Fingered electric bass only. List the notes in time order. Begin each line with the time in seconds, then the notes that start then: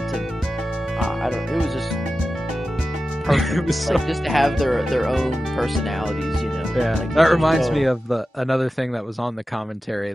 0.00 A1
0.29 A1
0.43 A1
0.87 A1
1.32 A1
1.91 E2
2.37 A1
2.66 A1
2.79 D2
3.25 D2
3.67 D2
4.27 A1
4.72 D2
5.01 D2
5.16 D2
5.61 D2
6.05 D2
6.65 A1
7.11 D2
7.40 A#1
7.53 A1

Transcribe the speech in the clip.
to uh, I don't it was just perfect so like just to have their their own personalities you know Yeah, like that reminds so- me of the another thing that was on the commentary.